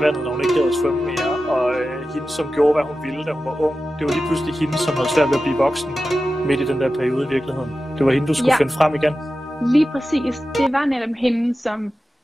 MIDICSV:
0, 0, Header, 1, 3, 480
1, 0, Start_track
1, 0, Key_signature, -6, "minor"
1, 0, Tempo, 500000
1, 10240, End_track
2, 0, Start_track
2, 0, Title_t, "Oud"
2, 0, Program_c, 0, 24
2, 0, Note_on_c, 0, 66, 71
2, 406, Note_off_c, 0, 66, 0
2, 417, Note_on_c, 0, 66, 55
2, 466, Note_off_c, 0, 66, 0
2, 470, Note_on_c, 0, 65, 77
2, 1120, Note_off_c, 0, 65, 0
2, 1124, Note_on_c, 0, 66, 74
2, 3910, Note_off_c, 0, 66, 0
2, 3922, Note_on_c, 0, 66, 46
2, 3947, Note_off_c, 0, 66, 0
2, 3951, Note_on_c, 0, 65, 68
2, 4527, Note_off_c, 0, 65, 0
2, 4536, Note_on_c, 0, 63, 54
2, 4597, Note_off_c, 0, 63, 0
2, 4601, Note_on_c, 0, 65, 53
2, 4675, Note_off_c, 0, 65, 0
2, 4681, Note_on_c, 0, 63, 54
2, 4754, Note_off_c, 0, 63, 0
2, 4763, Note_on_c, 0, 65, 53
2, 4834, Note_off_c, 0, 65, 0
2, 4843, Note_on_c, 0, 63, 57
2, 4906, Note_off_c, 0, 63, 0
2, 4909, Note_on_c, 0, 65, 51
2, 4939, Note_off_c, 0, 65, 0
2, 4942, Note_on_c, 0, 63, 64
2, 5113, Note_off_c, 0, 63, 0
2, 5117, Note_on_c, 0, 65, 68
2, 5721, Note_off_c, 0, 65, 0
2, 5725, Note_on_c, 0, 66, 62
2, 5798, Note_off_c, 0, 66, 0
2, 5806, Note_on_c, 0, 65, 54
2, 5856, Note_off_c, 0, 65, 0
2, 5860, Note_on_c, 0, 66, 69
2, 7781, Note_off_c, 0, 66, 0
2, 10125, Note_on_c, 0, 70, 74
2, 10240, Note_off_c, 0, 70, 0
2, 10240, End_track
3, 0, Start_track
3, 0, Title_t, "Ambient pad"
3, 0, Program_c, 1, 92
3, 0, Note_on_c, 1, 39, 56
3, 0, Note_on_c, 1, 51, 61
3, 4458, Note_off_c, 1, 51, 0
3, 4460, Note_off_c, 1, 39, 0
3, 4470, Note_on_c, 1, 51, 66
3, 4472, Note_on_c, 1, 39, 60
3, 10240, Note_off_c, 1, 39, 0
3, 10240, Note_off_c, 1, 51, 0
3, 10240, End_track
0, 0, End_of_file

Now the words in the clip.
vandet, når hun ikke gad at svømme mere, og øh, hende, som gjorde, hvad hun ville, da hun var ung, det var lige pludselig hende, som havde svært ved at blive voksen midt i den der periode i virkeligheden. Det var hende, du skulle ja. finde frem igen. Lige præcis. Det var netop hende, som